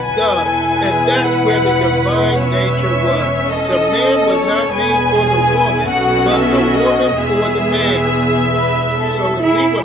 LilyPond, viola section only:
\new Staff \with { instrumentName = "Viola section" } { \time 6/8 \key e \major \tempo 4. = 50 << { b'2.~ | b'4. a'4. | gis'4. a'4. | gis'2~ gis'8. r16 | } \\ { e'2. | cis'2. | b4. cis'4. | b2~ b8. r16 | } >> }